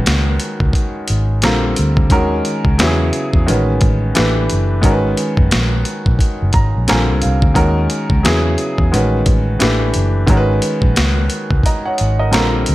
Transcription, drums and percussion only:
0.06 snare loud
0.06 closed hi-hat medium
0.40 closed hi-hat medium
0.60 kick medium
0.73 kick medium
0.73 closed hi-hat medium
1.08 closed hi-hat medium
1.42 snare loud
1.42 closed hi-hat medium
1.76 closed hi-hat medium
1.97 kick loud
2.10 kick loud
2.10 closed hi-hat medium
2.45 closed hi-hat medium
2.65 kick medium
2.79 snare loud
2.79 closed hi-hat medium
3.13 closed hi-hat medium
3.33 kick medium
3.48 closed hi-hat medium
3.81 kick loud
3.81 closed hi-hat medium
4.15 snare loud
4.15 closed hi-hat medium
4.50 closed hi-hat medium
4.83 kick loud
4.83 closed hi-hat medium
5.17 closed hi-hat medium
5.37 kick loud
5.51 snare loud
5.51 closed hi-hat medium
5.85 closed hi-hat medium
6.06 kick medium
6.19 kick medium
6.19 closed hi-hat medium
6.53 kick loud
6.53 closed hi-hat medium
6.88 snare loud
6.88 closed hi-hat medium
7.22 closed hi-hat medium
7.42 kick loud
7.55 kick loud
7.55 closed hi-hat medium
7.90 closed hi-hat medium
8.10 kick medium
8.25 snare loud
8.25 closed hi-hat medium
8.58 closed hi-hat medium
8.78 kick medium
8.94 closed hi-hat medium
9.26 kick loud
9.26 closed hi-hat medium
9.60 snare loud
9.60 closed hi-hat medium
9.94 closed hi-hat medium
10.27 kick loud
10.27 closed hi-hat medium
10.62 closed hi-hat medium
10.82 kick loud
10.96 snare loud
10.96 closed hi-hat medium
11.30 closed hi-hat medium
11.51 kick medium
11.63 kick medium
11.63 closed hi-hat medium
11.98 closed hi-hat medium
12.33 snare loud
12.33 closed hi-hat medium
12.66 closed hi-hat medium

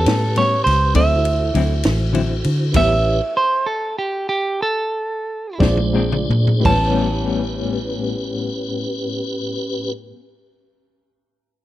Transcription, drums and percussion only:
0.06 snare loud
0.06 ride medium
0.36 ride medium
0.67 snare soft
0.67 ride medium
0.95 kick medium
0.95 ride medium
1.25 ride medium
1.55 ride medium
1.83 snare loud
1.83 ride medium
2.15 ride medium
2.44 ride medium
2.74 kick loud
2.74 crash medium
2.74 ride medium
5.60 kick medium
5.60 snare medium
5.77 high tom medium
6.12 mid tom medium
6.31 floor tom medium
6.47 floor tom medium
6.65 kick loud
6.65 crash medium

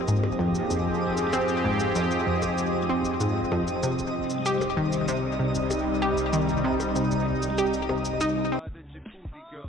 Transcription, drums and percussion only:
0.08 shaker medium
0.23 percussion blips soft
0.55 shaker soft
0.70 shaker medium
1.17 shaker soft
1.33 percussion blips soft
1.33 shaker medium
1.48 shaker soft
1.80 shaker soft
1.95 shaker medium
2.11 shaker soft
2.42 percussion blips soft
2.42 shaker soft
2.58 shaker medium
3.05 shaker soft
3.20 shaker medium
3.52 percussion blips soft
3.67 shaker soft
3.83 shaker medium
3.99 shaker soft
4.30 shaker soft
4.46 shaker medium
4.61 percussion blips soft
4.61 shaker soft
4.92 shaker soft
5.08 shaker medium
5.55 shaker soft
5.71 percussion blips soft
5.71 shaker medium
6.17 shaker soft
6.33 shaker medium
6.49 shaker soft
6.80 percussion blips soft
6.80 shaker soft
6.96 shaker medium
7.11 shaker soft
7.42 shaker soft
7.58 shaker medium
7.74 shaker soft
7.89 percussion blips soft
8.05 shaker soft
8.21 shaker medium

